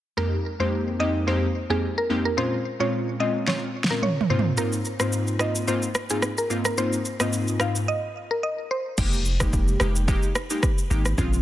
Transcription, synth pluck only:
0.18 0.30 A#4 loud
0.60 0.71 C5 medium
1.00 1.13 D#5 medium
1.28 1.40 C5 medium
1.70 1.81 G#4 medium
1.98 2.08 A#4 medium
2.25 2.36 A#4 medium
2.38 2.50 C5 loud
2.80 2.91 C#5 medium
3.20 3.33 D#5 medium
3.48 3.61 C#5 medium
3.90 4.01 A#4 medium
4.03 4.16 C#5 medium
4.30 4.43 C5 medium
4.58 4.71 A#4 loud
5.01 5.11 C5 medium
5.41 5.53 D#5 medium
5.68 5.81 C5 medium
6.11 6.21 G#4 medium
6.38 6.48 A#4 medium
6.66 6.76 A#4 medium
6.78 6.91 C5 loud
7.21 7.31 D#5 medium
7.61 7.73 F5 medium
7.88 8.01 D#5 medium
8.31 8.41 A#4 medium
8.43 8.56 D#5 medium
8.71 8.84 C5 medium

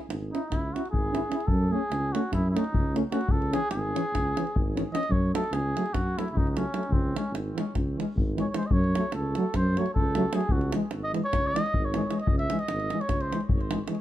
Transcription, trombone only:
0.35 0.42 E4 medium
0.76 0.83 E4 medium
1.15 1.21 E4 medium
1.34 1.40 E4 medium
1.74 1.81 C#4 medium
2.15 2.22 C#4 medium
2.55 2.63 C#4 medium
2.96 3.02 C#4 medium
3.12 3.19 C#4 medium
3.52 3.60 C#4 medium
3.94 4.01 C#4 medium
4.36 4.44 C#4 soft
4.75 4.82 C#4 medium
4.94 5.01 C#4 medium
5.35 5.42 A3 medium
5.77 5.84 A3 medium
6.18 6.25 A3 medium
6.58 6.64 A3 medium
6.76 6.82 A3 soft
7.18 7.24 G#3 medium
7.58 7.65 G#3 medium
8.00 8.07 G#3 medium
8.38 8.45 G#3 medium
8.56 8.62 G#3 medium
8.98 9.04 A3 medium
9.39 9.45 A3 medium
9.78 9.85 A3 medium
10.17 10.23 A3 medium
10.34 10.41 A3 medium
10.75 10.81 G#3 medium
11.14 11.21 G#3 medium
11.55 11.62 G#3 medium
11.96 12.02 G#3 medium
12.11 12.18 G#3 medium
12.51 12.58 G#3 medium
12.93 13.00 G#3 soft
13.33 13.40 G#3 soft
13.71 13.78 G#3 medium
13.90 13.96 G#3 medium

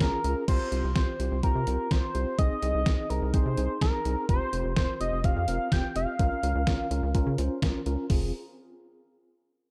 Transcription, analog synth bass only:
0.00 0.11 C#2 loud
0.24 0.35 C#2 loud
0.48 0.59 C2 loud
0.72 0.82 C2 loud
0.84 0.94 C2 medium
0.96 1.06 C2 loud
1.19 1.30 C2 medium
1.31 1.42 C2 loud
1.43 1.54 C2 loud
1.55 1.66 C3 medium
1.67 1.78 C2 loud
1.91 2.02 C2 loud
2.15 2.25 C2 medium
2.39 2.49 C2 loud
2.63 2.73 C2 loud
2.74 2.85 C2 medium
2.87 2.97 C2 loud
3.10 3.21 C2 loud
3.22 3.32 C2 loud
3.34 3.44 C2 loud
3.46 3.56 C3 medium
3.58 3.68 C2 loud
3.82 3.92 C2 loud
4.05 4.16 C2 loud
4.29 4.40 F1 loud
4.53 4.63 F1 loud
4.65 4.75 F1 loud
4.77 4.87 F1 loud
5.00 5.11 F1 medium
5.12 5.23 F1 loud
5.24 5.35 F1 loud
5.36 5.47 F2 loud
5.48 5.59 F1 loud
5.72 5.82 F1 loud
5.96 6.06 F1 loud
6.19 6.30 C#2 loud
6.43 6.54 C#2 loud
6.55 6.66 C#2 loud
6.67 6.78 C#2 loud
6.91 7.01 C#2 loud
7.03 7.13 C#2 loud
7.15 7.25 C#2 loud
7.26 7.37 C#3 medium
7.38 7.49 C#2 loud
7.62 7.73 C#2 loud
7.86 7.97 C#2 loud
8.10 8.32 F1 loud

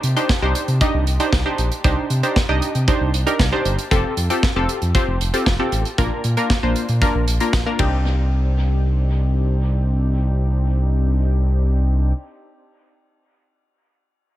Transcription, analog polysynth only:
0.16 0.30 D4 medium
0.16 0.31 D#4 medium
0.16 0.30 G4 medium
0.16 0.30 C5 medium
0.42 0.65 D4 medium
0.42 0.65 D#4 medium
0.42 0.65 G4 medium
0.42 0.65 C5 medium
0.81 1.04 D4 medium
0.81 1.04 D#4 medium
0.81 1.04 G4 medium
0.81 1.04 D#5 medium
1.20 1.34 D4 medium
1.20 1.34 D#4 medium
1.20 1.34 G4 medium
1.20 1.34 C5 loud
1.46 1.69 D4 medium
1.46 1.69 D#4 medium
1.46 1.69 G4 medium
1.46 1.69 C5 medium
1.84 2.08 D4 medium
1.84 2.08 D#4 medium
1.84 2.08 G4 medium
1.84 2.08 C5 loud
2.23 2.37 D4 medium
2.23 2.37 D#4 medium
2.23 2.37 G4 medium
2.23 2.37 C5 medium
2.49 2.72 D4 medium
2.49 2.72 D#4 medium
2.49 2.72 G4 medium
2.49 2.72 D#5 medium
2.88 3.11 D4 medium
2.88 3.11 D#4 medium
2.88 3.11 G4 medium
2.88 3.11 C5 medium
3.26 3.41 D4 medium
3.26 3.41 D#4 medium
3.26 3.40 G4 medium
3.26 3.41 A#4 medium
3.52 3.76 D4 medium
3.52 3.76 D#4 medium
3.52 3.76 G4 medium
3.52 3.76 C5 medium
3.91 4.14 C4 medium
3.91 4.14 F4 medium
3.91 4.14 G4 medium
3.91 4.14 A4 loud
4.30 4.44 C4 medium
4.30 4.44 F4 medium
4.30 4.44 G4 medium
4.30 4.44 A4 medium
4.56 4.79 C4 medium
4.56 4.79 F4 medium
4.56 4.79 G4 medium
4.56 4.79 A4 medium
4.95 5.18 C4 medium
4.95 5.18 F4 medium
4.95 5.18 G4 medium
4.95 5.18 C5 medium
5.34 5.48 C4 medium
5.34 5.48 F4 medium
5.34 5.48 G4 medium
5.34 5.48 A4 medium
5.59 5.83 C4 medium
5.59 5.83 F4 medium
5.59 5.83 G4 medium
5.59 5.83 A4 medium
5.98 6.21 A#3 medium
5.98 6.21 D4 medium
5.98 6.21 F4 medium
5.98 6.21 A#4 medium
6.37 6.51 A#3 medium
6.37 6.51 D4 medium
6.37 6.51 F4 medium
6.37 6.51 A#4 medium
6.63 6.86 A#3 medium
6.63 6.86 D4 medium
6.63 6.86 F4 medium
6.63 6.86 C5 medium
7.02 7.25 A#3 medium
7.02 7.25 D4 medium
7.02 7.25 F4 medium
7.02 7.25 A#4 medium
7.40 7.54 A#3 medium
7.40 7.55 D4 medium
7.40 7.54 F4 medium
7.40 7.54 A#4 medium
7.66 7.79 A#3 medium
7.66 7.78 D4 medium
7.66 7.79 F4 medium
7.66 7.79 A#4 medium
7.79 12.13 C4 medium
7.79 12.13 D4 medium
7.79 12.13 D#4 medium
7.79 12.13 G4 medium

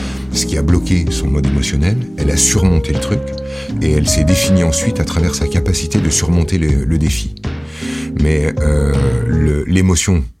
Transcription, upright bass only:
0.00 0.51 C2 medium
0.54 muted upright bass stroke soft
0.69 1.41 C#2 loud
1.45 2.16 G#1 medium
2.20 2.91 C2 loud
2.95 3.66 C#2 medium
3.70 4.41 A1 loud
4.45 5.16 E2 medium
5.20 5.91 C#2 medium
5.94 6.51 F#1 medium
6.54 muted upright bass stroke soft
6.69 7.41 G#1 medium
7.45 8.16 D#2 loud
8.20 8.91 D2 medium
8.95 9.50 A#1 loud

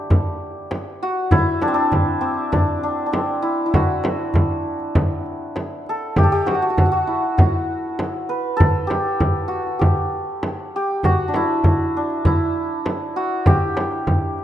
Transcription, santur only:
0.00 1.62 D4 medium
0.00 1.31 E4 medium
0.00 1.09 G4 medium
1.03 3.74 F#4 medium
1.31 3.42 E4 loud
1.62 1.74 D4 medium
1.68 2.20 C4 medium
1.74 2.52 D4 medium
2.21 3.12 C4 medium
2.52 2.83 D4 medium
2.83 3.06 D4 medium
3.06 6.79 D4 medium
3.13 7.13 C4 medium
3.42 3.66 E4 medium
3.66 7.07 E4 medium
3.74 6.24 F#4 medium
5.89 6.23 A4 medium
6.18 6.32 G4 medium
6.24 8.56 A4 medium
6.32 6.52 G4 medium
6.46 6.54 F#4 medium
6.55 6.62 F#4 medium
6.62 6.69 F#4 medium
6.70 6.78 F#4 medium
6.78 6.85 F#4 medium
6.86 6.91 F#4 medium
6.92 7.37 F#4 medium
7.07 10.56 E4 medium
7.38 8.93 F#4 medium
8.29 11.03 B4 medium
8.57 11.49 A4 medium
8.87 9.54 G4 medium
9.48 9.85 F#4 medium
9.79 10.75 G4 medium
10.76 11.11 G4 medium
11.05 13.16 F#4 medium
11.28 11.96 D4 medium
11.36 12.26 E4 medium
11.97 14.44 D4 medium
12.27 14.44 E4 medium
13.16 13.53 F#4 medium
13.47 14.44 G4 medium

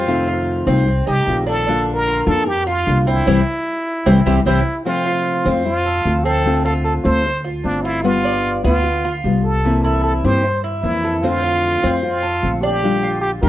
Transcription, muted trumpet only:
0.00 0.63 F4 medium
1.07 1.44 G4 loud
1.48 1.91 A4 medium
1.94 2.29 A#4 loud
2.27 2.49 A4 loud
2.48 2.69 G4 loud
2.67 3.08 F4 loud
3.07 4.46 E4 medium
4.47 4.83 E4 medium
4.85 5.61 F4 loud
5.65 6.26 F4 loud
6.24 6.64 A4 medium
6.65 6.74 A4 medium
6.84 6.94 A4 medium
7.04 7.42 C5 loud
7.64 7.85 D4 medium
7.83 8.06 E4 medium
8.04 8.63 F4 loud
8.63 9.13 F4 loud
9.43 9.81 A4 medium
9.83 10.02 A4 medium
10.04 10.13 A4 medium
10.24 10.61 C5 medium
10.82 11.24 E4 medium
11.22 12.02 F4 loud
12.03 12.63 F4 medium
12.61 13.20 G4 medium
13.21 13.30 G4 medium
13.42 13.48 A#4 medium

